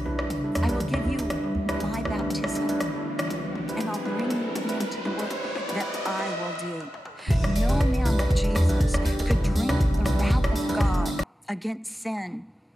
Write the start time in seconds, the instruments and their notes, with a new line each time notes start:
Already playing: sub bass B1, analog synth pad D4 G4 E5, riser
0.05 tine electric piano G3 D4 E4 B4, kalimba E4, djembe tone
0.19 cross-stick, djembe slap, djembe tone
0.30 sub bass B1, kalimba D4, kick, closed hi-hat, mid tom
0.44 tine electric piano G3 D4 E4 A4
0.55 sub bass E2, kalimba E3, cross-stick, closed hi-hat, djembe slap, djembe tone
0.69 sub bass B1, tine electric piano G3 D4 E4 B4, closed hi-hat
0.80 kick, closed hi-hat, mid tom
0.93 tine electric piano G3 D4 E4 A4, cross-stick, djembe bass
1.05 sub bass G1, kalimba D4, djembe bass
1.19 sub bass E1, closed hi-hat, djembe slap
1.30 tine electric piano G3 D4 E4 B4, kick, cross-stick, closed hi-hat, mid tom
1.44 kalimba G3
1.55 djembe tone, djembe bass
1.69 tine electric piano G3 D4 E4 B4, cross-stick, closed hi-hat, djembe tone
1.80 sub bass B1, kalimba B3, kick, closed hi-hat, mid tom
1.94 kalimba D3, closed hi-hat
2.05 tine electric piano G3 D4 E4 B4, cross-stick, djembe tone, djembe bass
2.19 kalimba A3, djembe slap
2.30 sub bass B1, kalimba D4, kick, closed hi-hat, mid tom
2.44 sub bass B1, tine electric piano G3 D4 E4 A4, kalimba E4, cross-stick
2.55 kalimba D4, closed hi-hat, djembe slap
2.69 tine electric piano G3 D4 E4 B4, kalimba A3, closed hi-hat, djembe slap
2.80 sub bass B1, kalimba B3, kick, cross-stick, closed hi-hat, mid tom
2.94 sub bass E1, kalimba D3, tine electric piano G3 D4 E4 A4
3.19 sub bass E1, kalimba E3, cross-stick, closed hi-hat
3.30 sub bass C2, kalimba E3, tine electric piano G3 C4 E4 B4, analog synth pad C4 B4, kick, closed hi-hat, mid tom
3.55 mid tom, djembe tone
3.68 tine electric piano G3 C4 E4 B4, closed hi-hat, djembe tone
3.80 sub bass G1, kick, closed hi-hat, mid tom
3.94 closed hi-hat
4.05 tine electric piano G3 C4 E4 B4, kalimba E4, mid tom, djembe tone
4.19 djembe slap, djembe tone
4.30 sub bass G1, kalimba E3, tine electric piano G3 C4 E4 B4, kick, closed hi-hat, mid tom
4.55 sub bass G1, closed hi-hat, mid tom, djembe slap, djembe tone
4.69 sub bass G1, tine electric piano G3 C4 E4 B4, closed hi-hat
4.80 kick, closed hi-hat, mid tom
4.93 djembe bass
5.05 sub bass E2, tine electric piano G3 C4 E4 B4, kalimba E4, mid tom, djembe bass
5.19 sub bass C2, closed hi-hat, djembe slap
5.30 kalimba E3, tine electric piano G3 C4 E4 B4, kick, closed hi-hat, mid tom
5.44 mid tom
5.55 mid tom, djembe tone, djembe bass
5.69 tine electric piano G3 C4 E4 B4, closed hi-hat, mid tom, djembe tone
5.80 sub bass G1, kalimba E3, tine electric piano G3 C4 E4 B4, kick, closed hi-hat, mid tom
5.94 closed hi-hat, mid tom
6.05 closed hi-hat, mid tom, djembe tone, djembe bass
6.19 tine electric piano G3 C4 E4 B4, mid tom, djembe slap
6.31 kalimba E3
6.55 kalimba E3
6.80 kalimba E3
6.94 high tom
7.05 kalimba E3, mid tom
7.19 mid tom
7.30 sub bass E1, kalimba E3, tine electric piano G3 D4 E4 B4, analog synth pad D5 G5 E6, marimba E5, kick, closed hi-hat, crash, tambourine, impact
7.44 cross-stick, closed hi-hat, muted conga, low conga
7.56 marimba D5, open hi-hat, tambourine, djembe tone
7.68 tine electric piano G3 D4 E4 B4, closed hi-hat, tambourine, high conga, djembe tone, low conga
7.80 sub bass B1, marimba B4, kick, cross-stick, closed hi-hat
7.94 closed hi-hat
8.05 tine electric piano G3 D4 E4 B4, kalimba E4, open hi-hat, tambourine, muted conga, djembe tone, high conga, low conga
8.19 cross-stick, closed hi-hat, tambourine, djembe slap, djembe tone
8.30 sub bass B1, kalimba D4, marimba B4, kick, closed hi-hat, muted conga, high conga
8.44 tine electric piano G3 D4 E4 A4, closed hi-hat
8.55 sub bass E2, kalimba E3, cross-stick, open hi-hat, tambourine, djembe slap, muted conga, djembe tone
8.69 sub bass B1, tine electric piano G3 D4 E4 B4, closed hi-hat, tambourine, high conga
8.80 marimba A4, kick, closed hi-hat, tambourine
8.94 tine electric piano G3 D4 E4 A4, cross-stick, closed hi-hat, muted conga, high conga, djembe bass
9.05 sub bass G1, kalimba D4, marimba G4, open hi-hat, tambourine, djembe bass
9.19 sub bass E1, closed hi-hat, tambourine, muted conga, djembe slap
9.31 tine electric piano G3 D4 E4 B4, kick, cross-stick, closed hi-hat
9.44 kalimba G3, closed hi-hat, muted conga, low conga
9.55 open hi-hat, tambourine, djembe tone, djembe bass
9.69 tine electric piano G3 D4 E4 B4, cross-stick, closed hi-hat, tambourine, high conga, djembe tone, low conga
9.80 sub bass B1, kalimba B3, kick, closed hi-hat, tambourine
9.94 kalimba D3, closed hi-hat, high conga
10.05 tine electric piano G3 D4 E4 B4, cross-stick, open hi-hat, tambourine, muted conga, djembe tone, high conga, low conga, djembe bass
10.19 kalimba A3, closed hi-hat, tambourine, djembe slap, djembe tone
10.30 sub bass B1, kalimba D4, kick, closed hi-hat, tambourine, muted conga
10.44 sub bass B1, tine electric piano G3 D4 E4 A4, kalimba E4, cross-stick, closed hi-hat, high conga
10.55 kalimba D4, open hi-hat, tambourine, muted conga, djembe slap
10.69 tine electric piano G3 D4 E4 B4, kalimba A3, closed hi-hat, tambourine, djembe slap, high conga
10.80 sub bass B1, kalimba B3, kick, cross-stick, closed hi-hat, tambourine
10.94 sub bass E1, kalimba D3, tine electric piano G3 D4 E4 A4, closed hi-hat, muted conga
11.06 open hi-hat, tambourine
11.19 sub bass E1, kalimba E3, cross-stick, closed hi-hat, tambourine, muted conga